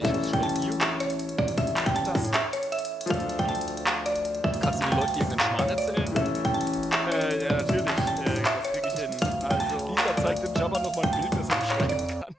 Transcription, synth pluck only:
X:1
M:4/4
L:1/16
Q:1/4=157
K:Dm
V:1 name="Synth pluck"
e3 g a4 e2 ^c4 d2 | e3 g a4 e2 ^c2 e4 | f3 g a4 f2 d4 e2 | f3 g a4 f2 ^c2 d4 |
e3 g a4 e2 ^c4 d2 | e3 g a4 e2 ^c2 e4 | f3 g a4 f2 d4 e2 | f3 g a4 f2 ^c2 d4 |]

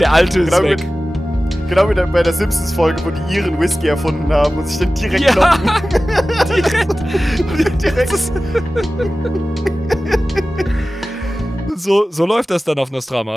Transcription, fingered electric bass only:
X:1
M:4/4
L:1/8
Q:1/4=82
K:Ebm
V:1 name="Fingered electric bass" clef=bass
E,,3 E,,3 E,,2 | E,,3 E,,2 E,,3 | E,,3 E,,3 E,,2 | E,,3 E,,2 E,, z B,,, |]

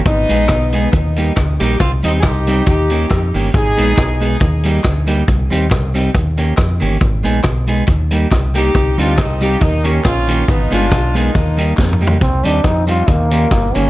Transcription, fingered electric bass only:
X:1
M:4/4
L:1/8
Q:"Swing" 1/4=138
K:Eb
V:1 name="Fingered electric bass" clef=bass
A,,, B,,, _C,,2 E,,2 D,, B,,, | C,, E,, C,,2 E,,2 F,, G,,, | A,,, B,,, _C,,2 E,,2 D,,2 | C,, E,, C,,2 E,,2 F,, G,,, |
A,,, B,,, _C,,2 E,,2 =C,,2 | C,, D,, C,,2 E,,2 B,,,2 | A,,, G,,, _C,,2 E,,2 F,,2 | C,, E,, F,,2 E,,2 G,,, G,,, |]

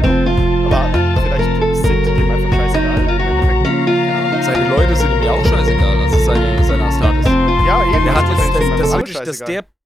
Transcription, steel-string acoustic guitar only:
X:1
M:4/4
L:1/16
Q:1/4=133
K:Bbm
V:1 name="Steel-string acoustic guitar"
C2 F4 E2 F2 c2 B2 =A2 | B2 B4 G2 E3 F G4 | D2 F4 E2 F2 c2 B2 =A2 | B2 B4 =A2 F3 D3 E2 |
C2 F4 E2 F2 c2 B2 =A2 |]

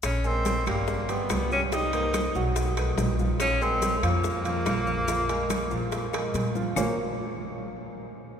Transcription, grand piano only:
X:1
M:4/4
L:1/8
Q:1/4=143
K:Bbm
V:1 name="Grand piano"
z [A,AB]2 [=G,=G=g]2 [G,Gg]2 [G,Gg] | [=G,=G=g] [B,Bc]2 [_G,_G_g]2 [=A,=A=B]2 [F,Ff]- | [F,Ff] [A,AB]2 [F,Ff]2 [F,Ff]2 [F,Ff] | [F,Ff] [A,AB]2 [F,Ff]2 [A,AB]2 [F,Ff] |
[B,FABcd] z6 z |]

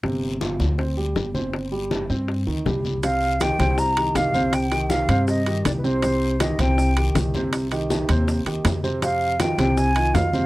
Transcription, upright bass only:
X:1
M:4/4
L:1/8
Q:1/4=160
K:Cm
V:1 name="Upright bass" clef=bass
G,,,3 D,,3 G,,,2- | G,,,3 G,,2 D,, C,,2- | C,,3 C,,3 C,,2- | C,,3 G,,3 C,,2- |
C,,3 C,,3 C,,2- | C,,3 E,,2 E,, F,,2- | F,,3 C,,3 F,,2 |]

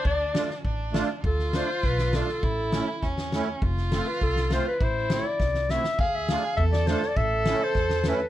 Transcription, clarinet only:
X:1
M:2/4
L:1/16
Q:1/4=101
K:none
V:1 name="Clarinet"
d4 z4 | A2 c2 B2 A2- | A4 z4 | z2 A B A2 c B |
c2 d4 e2 | f e f2 e d c d | e3 c3 B2 |]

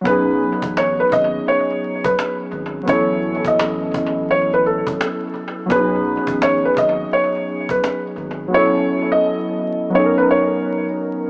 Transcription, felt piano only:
X:1
M:4/4
L:1/16
Q:"Swing 16ths" 1/4=85
K:Bmix
V:1 name="Felt piano"
B4 c B d2 c3 B2 z3 | c3 d4- d c B A6 | B4 c B d2 c3 B2 z3 | c3 d4- d c B c3 z3 |]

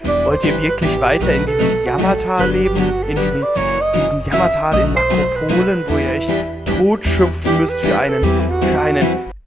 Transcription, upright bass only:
X:1
M:3/4
L:1/8
Q:"Swing" 1/4=154
K:Em
V:1 name="Upright bass" clef=bass
E,,,2 G,,,2 A,,,2 | B,,,6 | G,,,6 | F,,,6 |
B,,,6 | E,,6 | E,,6 | E,,6 |]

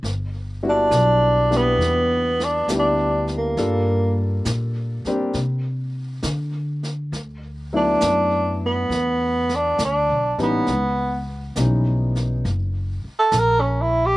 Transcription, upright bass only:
X:1
M:4/4
L:1/8
Q:"Swing" 1/4=68
K:D
V:1 name="Upright bass" clef=bass
G,,,2 B,,,2 E,,2 D,,2 | G,,2 _B,, z =C,2 D,2 | D,,2 F,,2 E,,2 (3D,, B,,, A,,, | C,,2 B,,,2 F,,, z ^A,,,2 |]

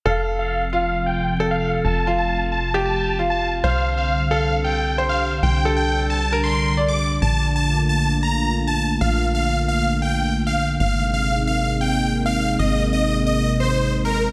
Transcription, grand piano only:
X:1
M:4/4
L:1/8
Q:1/4=134
K:F
V:1 name="Grand piano"
A3 F3 A2- | A F3 G2 F2 | c3 A3 c2- | c A3 B2 d2 |
z8 | z8 | z8 | z8 |]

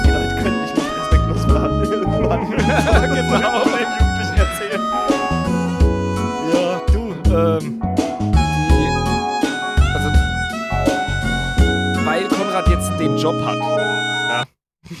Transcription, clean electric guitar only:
X:1
M:4/4
L:1/16
Q:"Swing 16ths" 1/4=83
K:E
V:1 name="Clean electric guitar"
z2 [B,EF] z2 [B,EF] z4 z [A,DG] [A,DG] z [A,DG] z | z2 [CFG] z2 [CFG] z4 z [CFG] [CFG] z [CFG] z | z2 [B,EF] z2 [B,EF] z4 z [B,EF] [B,EF] z [B,EF] z | z2 [G,CF] z2 [G,CF] z4 z [G,CF] [G,CF] z [G,CF] z |
z2 [B,EF] z2 [B,EF] z4 z [A,DG] [A,DG] z [A,DG] z |]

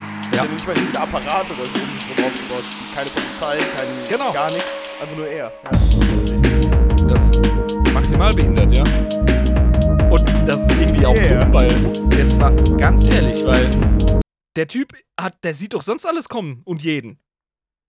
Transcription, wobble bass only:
X:1
M:4/4
L:1/16
Q:"Swing 16ths" 1/4=169
K:G#m
V:1 name="Wobble bass" clef=bass
z16 | z16 | z16 | z16 |
G,,,4- G,,, z2 B,,,6- B,,, D,,2 | G,,,4- G,,, z2 B,,,3 F,,,6 | G,,,4- G,,, z2 B,,,6- B,,, D,,2 | G,,,4- G,,, z2 B,,,3 F,,,6 |
G,,,4- G,,, z2 B,,,6- B,,, D,,2 | G,,,4- G,,, z2 B,,,3 F,,,6 |]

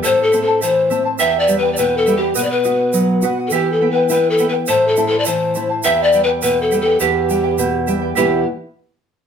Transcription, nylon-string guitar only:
X:1
M:2/4
L:1/8
Q:1/4=103
K:Em
V:1 name="Nylon-string guitar" clef=bass
A,, C E, C | E,, G, B,, G, | B,, F F, F | E, B, E B, |
A,, E E, E | E,, G, B,, G, | E,, G, B,, G, | [E,,B,,E,G,B,E] z3 |]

